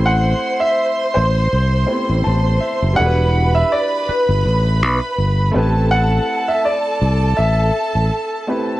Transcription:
Already playing: A1 A3 C4 E4 G4 C5 C6
0.06 F#5
0.60 E5
1.14 A1 C5
1.53 C2
1.86 A3 B3 E4 G4 C5
1.93 C4
2.09 A1
2.24 A1 A5
2.60 E5
2.82 F#1
2.94 G3 D4 E4 F#4 B4 F#5 B5
2.99 E1 A4
3.06 B4
3.55 E5
3.72 D5
4.09 B4, muted fingered electric bass stroke
4.29 G1
4.45 A1
4.82 B1
5.18 G1
5.52 A1 A3 C4 E4 G4 A4
5.56 B4 A5
5.91 F#5
6.48 E5
6.65 D5
7.02 C2
7.37 A1 E5
7.95 A1
8.47 A3 C4 E4 G4 B4

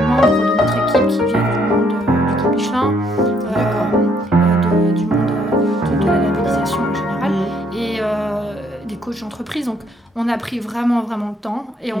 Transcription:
Already playing: D#2 C#5
0.18 C#5
0.23 G3 C#4 D#4 D#5
0.59 A#1 D#5
0.95 G3 C#4 D#4 C5
1.19 A#4
1.34 A#1
1.70 G#3 A#3 D4
2.07 F1 F2
2.44 G#3 A#3 D4
2.82 G#2
3.18 G#3 A#3 C4 F4
3.55 A#1
3.93 G#3 A#3 C4 D4
4.32 F2 F3
4.71 F3 G#3 D#4
5.11 A#1 D3
5.52 G#3 A#3 C4 D4
5.82 D#2
5.90 C#3
5.99 G3
6.07 F4
6.38 A#4
6.45 C#5
6.53 F5
6.63 A#5
6.73 C#6
6.83 F6
6.95 A#6

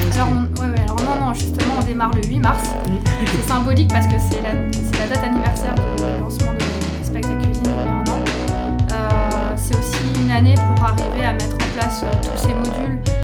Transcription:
Already playing: G1 E3 B3 D4 G4
0.15 snare, closed hi-hat
0.35 E2
0.56 E2, closed hi-hat
0.77 kick
0.88 closed hi-hat
0.98 E1, snare, closed hi-hat
1.19 E1
1.40 E2, open hi-hat
1.60 B1, snare, clap
1.81 E1, kick, closed hi-hat
2.02 high tom
2.13 kick, high tom
2.23 closed hi-hat, mid tom
2.34 mid tom
2.44 F#1 F#3 A3 C#4 A4, kick
2.65 closed hi-hat
2.85 F#1
3.06 A1 B3 B4, kick, open hi-hat
3.27 snare, clap
3.48 snare, closed hi-hat
3.69 F#2
3.90 F#2 A3 A4, closed hi-hat
4.10 kick
4.21 closed hi-hat
4.31 F#1, closed hi-hat
4.52 F#1 C#4 C#5
4.73 F#1, open hi-hat
4.94 snare, clap
5.15 A3 A4, kick, closed hi-hat
5.35 A1
5.46 kick
5.56 closed hi-hat
5.77 B1 F#3 B3 D#4 B4, kick
5.98 closed hi-hat
6.19 B1
6.40 D#2 C#4 C#5, kick, open hi-hat
6.60 snare, clap
6.81 snare, closed hi-hat
7.02 B1
7.23 B1 B3 B4, closed hi-hat
7.44 kick
7.54 closed hi-hat
7.65 B1, closed hi-hat
7.85 B1 A3 A4
8.06 B1, open hi-hat
8.27 snare, clap
8.48 F#3 F#4, kick, closed hi-hat
8.69 B1
8.79 kick
8.89 closed hi-hat
9.10 G1 D3 G3 A3 A4 B4, kick
9.31 closed hi-hat
9.52 G1
9.73 B1 B3 B4, kick, open hi-hat
9.94 snare, clap
10.15 snare, closed hi-hat
10.35 G2
10.56 G2 A3 A4, closed hi-hat
10.77 kick
10.88 closed hi-hat
10.98 G1, closed hi-hat
11.19 G1 D4 D5
11.40 G1, open hi-hat
11.61 snare, clap
11.81 A3 A4, kick, closed hi-hat
12.02 B1
12.13 kick
12.23 closed hi-hat
12.44 E1 E3 B3 G4 B4, kick
12.65 closed hi-hat
12.85 E1
13.06 G1 C#4 C#5, kick, open hi-hat

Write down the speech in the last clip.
est-ce alors, alors non, non, justement, on démarre le 8 mars. Mm. c'est symbolique parce que c'est la, la, date anniversaire du, lancement de, de Respect ta cuisine il y a un an. Euh, c'est aussi une année pour arriver à mettre en place euh, tous ces modules